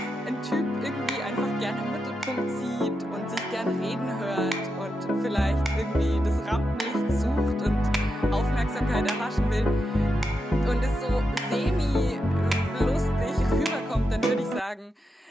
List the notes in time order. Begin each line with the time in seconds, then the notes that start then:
Already playing: D3 G#3 B3 D4 F#4 B4
0.51 G#2 C#3 G#3 C#4 F4 B4
1.09 finger snap
1.37 G#3 C#4 F4 B4
2.23 finger snap
2.37 G#3 C#4 F4 B4
2.80 F#3 A3 C#4 E4 A4
3.37 finger snap
3.66 F#3 C#4 E4 F#4
4.37 F#3 C#4 E4 A4
4.52 finger snap
5.09 G#3 B3 C#4 E4 B4
5.37 C#2
5.66 finger snap
5.94 C#2 G#3 C#4 E4 B4
6.52 C#2
6.80 finger snap
6.94 G#3 C#4 E4 B4
7.09 C#2
7.37 D3 G#3 D4 F#4 B4
7.66 G#1
7.94 finger snap
8.23 G#1 G#3 D4 F#4 B4
8.80 G#1
8.94 G#3 D4 F#4 B4
9.09 finger snap
9.37 G#1
9.66 C#3 G#3 C#4 F4 B4
9.94 G#1
10.23 finger snap
10.51 G#1 G#3 C#4 F4 B4
11.09 G#1
11.37 finger snap
11.51 G#3 C#4 F4 B4
11.66 G#1
11.94 F#3 A3 C#4 E4 A4
12.23 F#1
12.52 finger snap
12.80 F#1 F#3 C#4 E4 A4
13.37 F#1
13.51 F#3 C#4 E4 A4
13.66 finger snap
13.94 F#1
14.23 C#3 G#3 B3 C#4 E4 B4, snare
14.37 E3
14.52 B3